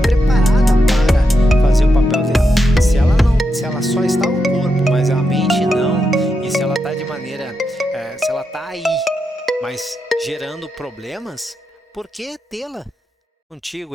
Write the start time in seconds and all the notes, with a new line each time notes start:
Already playing: C#3 F#3 D#4 F#4
0.04 D#1 A#3 A#4, kick, closed hi-hat
0.46 closed hi-hat
0.67 closed hi-hat
0.88 C5, snare, closed hi-hat
1.09 D#1 C#5, kick, closed hi-hat
1.30 closed hi-hat
1.51 E1 D#5
1.72 B2 E3 G#3 G#4
2.14 E5
2.35 E1 D#5, kick, open hi-hat
2.57 snare
2.77 E1 B4, kick
2.98 E2
3.08 E1
3.19 E1, kick
3.40 C#3 F#3 A#3 F4 F#4 A#4
4.23 C5
4.45 C#5
4.87 D#5
5.08 F#3 G#3 D#4 F#4
5.50 F5
5.71 D#5
6.13 C#5
6.55 C#5
6.76 A#4
7.60 C5
7.80 C#5
8.22 D#5
8.85 E5
9.07 D#5
9.48 B4
10.11 A#4